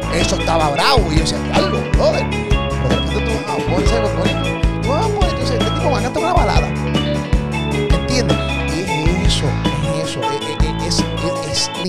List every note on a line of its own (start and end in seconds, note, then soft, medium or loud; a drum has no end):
0.00 0.64 A1 medium
0.00 0.77 A2 medium
0.00 0.38 E3 medium
0.00 0.10 C#4 medium
0.00 0.58 G#4 medium
0.00 0.19 C#5 medium
0.00 closed hi-hat medium
0.10 0.38 E4 soft
0.20 1.15 C#4 medium
0.20 0.39 E5 medium
0.20 snare loud
0.20 closed hi-hat medium
0.39 1.74 E3 medium
0.39 0.78 E4 medium
0.39 0.76 B4 medium
0.39 snare soft
0.39 closed hi-hat medium
0.60 1.15 G#4 medium
0.60 closed hi-hat medium
0.76 1.14 A2 medium
0.76 1.20 E4 medium
0.76 0.98 A4 medium
0.76 closed hi-hat medium
0.97 1.13 C#2 medium
0.97 1.17 G#4 medium
0.97 kick medium
0.97 closed hi-hat medium
1.16 1.79 D2 loud
1.16 2.50 D3 medium
1.16 1.92 F#4 medium
1.16 1.56 B4 loud
1.16 kick loud
1.16 closed hi-hat medium
1.36 1.45 C#4 medium
1.36 closed hi-hat medium
1.45 1.74 E4 soft
1.55 2.54 B3 medium
1.55 1.75 D5 medium
1.55 snare loud
1.55 closed hi-hat medium
1.73 2.49 F#3 medium
1.73 1.85 C#4 medium
1.73 2.12 B4 medium
1.73 snare soft
1.73 closed hi-hat medium
1.85 2.11 E4 medium
1.93 2.41 D2 loud
1.93 2.51 F#4 medium
1.93 kick loud
1.93 snare soft
1.93 closed hi-hat loud
2.12 2.49 A2 medium
2.12 2.70 E4 medium
2.12 2.31 A4 medium
2.12 closed hi-hat medium
2.31 2.51 G#4 medium
2.31 closed hi-hat medium
2.50 2.67 C#2 medium
2.50 3.09 C#3 medium
2.50 3.89 G#4 medium
2.50 2.90 C#5 medium
2.50 kick loud
2.50 closed hi-hat medium
2.70 3.34 C#2 medium
2.70 3.08 E4 medium
2.70 snare soft
2.70 closed hi-hat medium
2.89 3.88 B3 medium
2.89 3.10 E5 medium
2.89 snare loud
2.89 closed hi-hat medium
3.08 3.87 E3 medium
3.08 3.19 C#4 soft
3.08 3.47 B4 medium
3.08 closed hi-hat medium
3.19 3.86 E4 medium
3.29 3.47 D3 medium
3.29 snare soft
3.29 closed hi-hat medium
3.47 3.66 C#3 medium
3.47 3.67 A4 medium
3.47 closed hi-hat medium
3.58 snare medium
3.66 3.83 A#1 medium
3.66 3.86 B2 medium
3.66 3.87 G#4 medium
3.77 snare medium
3.86 4.49 A1 medium
3.86 4.81 A2 medium
3.86 4.44 E3 medium
3.86 4.25 C#4 medium
3.86 4.06 E4 medium
3.86 4.64 G#4 medium
3.86 4.25 C#5 medium
3.86 kick loud
3.86 closed hi-hat medium
4.05 4.46 E4 medium
4.05 closed hi-hat medium
4.24 5.19 C#4 medium
4.24 4.45 E5 medium
4.24 snare loud
4.24 closed hi-hat medium
4.44 5.80 E3 medium
4.44 4.83 E4 medium
4.44 4.83 B4 medium
4.44 closed hi-hat medium
4.63 5.10 A1 medium
4.63 5.20 G#4 medium
4.63 kick loud
4.63 closed hi-hat medium
4.82 5.19 A2 medium
4.82 5.25 E4 medium
4.82 5.04 A4 medium
4.82 closed hi-hat medium
5.02 5.22 G#4 medium
5.02 closed hi-hat medium
5.21 5.37 C#2 medium
5.21 5.99 A2 medium
5.21 5.31 F#4 medium
5.21 5.60 C#5 medium
5.21 kick loud
5.21 closed hi-hat loud
5.31 6.56 G#4 medium
5.40 6.03 A1 medium
5.40 5.52 C#4 medium
5.40 closed hi-hat medium
5.52 5.80 E4 medium
5.60 6.55 C#4 medium
5.60 5.79 E5 medium
5.60 snare loud
5.60 closed hi-hat medium
5.79 7.15 E3 medium
5.79 6.61 E4 soft
5.79 6.17 B4 medium
5.79 closed hi-hat medium
5.98 6.18 A2 medium
5.98 closed hi-hat medium
6.17 6.38 B2 medium
6.17 6.37 A4 medium
6.17 closed hi-hat medium
6.36 6.52 A1 medium
6.36 6.58 C#3 medium
6.36 6.56 G#4 medium
6.36 kick medium
6.36 closed hi-hat medium
6.56 7.19 D2 loud
6.56 7.70 D3 medium
6.56 7.89 F#4 medium
6.56 6.95 B4 medium
6.56 kick loud
6.56 closed hi-hat medium
6.75 6.87 C#4 medium
6.75 closed hi-hat medium
6.87 7.15 E4 soft
6.94 7.06 A3 medium
6.94 7.14 D5 medium
6.94 snare loud
6.94 closed hi-hat medium
7.06 7.91 B3 medium
7.14 7.31 F#3 medium
7.14 7.25 C#4 medium
7.14 7.53 B4 medium
7.14 closed hi-hat medium
7.25 7.91 E4 soft
7.33 7.80 D2 loud
7.33 7.52 F#3 medium
7.33 kick loud
7.33 snare soft
7.33 closed hi-hat medium
7.52 7.71 E3 medium
7.52 7.72 A4 medium
7.52 closed hi-hat medium
7.71 7.89 D3 medium
7.71 7.92 G#4 medium
7.71 snare soft
7.71 closed hi-hat medium
7.89 8.06 C#2 medium
7.89 8.48 C#3 medium
7.89 9.23 G#4 medium
7.89 8.29 C#5 medium
7.89 kick loud
7.89 closed hi-hat loud
8.09 8.72 C#2 medium
8.09 8.48 E4 medium
8.09 closed hi-hat medium
8.28 8.39 A3 medium
8.28 8.48 E5 medium
8.28 snare loud
8.28 closed hi-hat medium
8.39 9.25 B3 medium
8.48 9.26 E3 medium
8.48 8.60 C#4 medium
8.48 8.87 B4 medium
8.48 closed hi-hat medium
8.60 9.26 E4 soft
8.68 8.87 D3 medium
8.68 closed hi-hat medium
8.86 9.07 C#3 medium
8.86 9.06 A4 medium
8.86 closed hi-hat medium
9.05 9.21 E2 medium
9.05 9.26 B2 medium
9.05 9.25 G#4 medium
9.05 kick medium
9.05 closed hi-hat medium
9.25 9.88 A1 medium
9.25 10.41 A2 medium
9.25 9.83 E3 medium
9.25 9.47 C#4 medium
9.25 kick loud
9.25 crash medium
9.29 9.66 E4 medium
9.29 10.22 G#4 medium
9.45 9.84 C#4 medium
9.45 closed hi-hat medium
9.65 10.03 E4 medium
9.65 9.82 B4 medium
9.65 snare loud
9.65 closed hi-hat medium
9.83 11.17 E3 medium
9.83 10.03 C#4 medium
9.83 10.21 C#5 medium
9.83 closed hi-hat medium
10.03 10.12 C#4 medium
10.03 snare soft
10.03 closed hi-hat medium
10.12 10.59 E4 soft
10.22 10.60 F#4 medium
10.22 10.41 A4 medium
10.22 closed hi-hat medium
10.41 10.59 A2 medium
10.41 10.79 C#4 soft
10.41 10.60 B4 medium
10.41 closed hi-hat medium
10.60 11.23 A1 medium
10.60 11.75 A2 medium
10.60 10.98 E4 medium
10.60 10.98 A4 medium
10.60 kick loud
10.60 closed hi-hat medium
10.79 11.19 C#4 medium
10.79 closed hi-hat medium
10.97 11.36 E4 medium
10.97 11.17 B4 medium
10.97 snare loud
10.97 closed hi-hat medium
11.17 11.84 E3 medium
11.17 11.37 C#4 medium
11.17 11.56 C#5 medium
11.17 closed hi-hat medium
11.35 11.48 C#4 medium
11.35 closed hi-hat medium
11.48 11.84 E4 soft
11.56 11.84 F#4 medium
11.56 11.75 A4 medium
11.56 closed hi-hat medium
11.74 11.84 A2 medium
11.74 11.84 C#4 medium
11.74 11.84 B4 medium
11.74 closed hi-hat medium